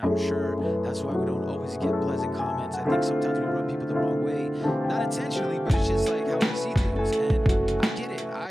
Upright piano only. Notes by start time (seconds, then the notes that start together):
0.02 F#2 A3 C#4
0.07 E4 G#4
0.57 F#2 A3 C#4
0.62 E4 B4
1.08 F#2 A3 C#4
1.13 E4 F#4
1.80 F#2 A3 C#4
1.85 E4 G#4
1.93 A4
2.18 A5
2.39 G#5
2.74 F#5
2.85 D3 A3 C4
2.90 E4 F4
3.40 D3 A3 C4
3.45 E4 F4
3.89 D3 A3 C4
3.94 E4 F4
4.61 D3 A3 C4 A5
4.66 E3 G4
4.84 G5
4.98 F5
5.35 C5
5.66 A3 C#4
5.71 E4 G#5
6.23 A3 C#4
6.28 E4 B4
6.92 A3 C#4
6.97 E4 G#5
7.42 A3 C#4
7.47 E4 F#4